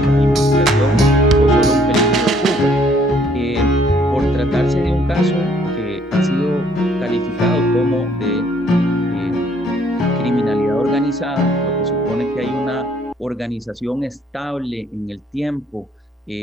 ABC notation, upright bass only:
X:1
M:4/4
L:1/16
Q:"Swing 16ths" 1/4=94
K:Db
V:1 name="Upright bass" clef=bass
D,,2 D,,2 A,,,2 D,,4 B,,,4 z2 | D,,2 z D,, E,,2 D,,2 F,,2 D,,2 D,,2 D,,2 | z16 | z16 |
z16 |]